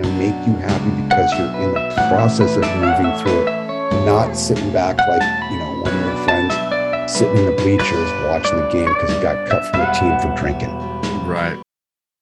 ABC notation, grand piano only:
X:1
M:3/4
L:1/8
Q:"Swing" 1/4=93
K:Bm
V:1 name="Grand piano" clef=bass
F,,2 C,,2 B,,,2 | A,,,6 | E,,,6 | B,,,6 |
G,,,6 | E,,,6 |]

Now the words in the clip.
to make you happy because you're in the process of moving through it not sitting back like you know one of your friends sitting in the bleachers watching the game because he got cut from the team for drinking. Right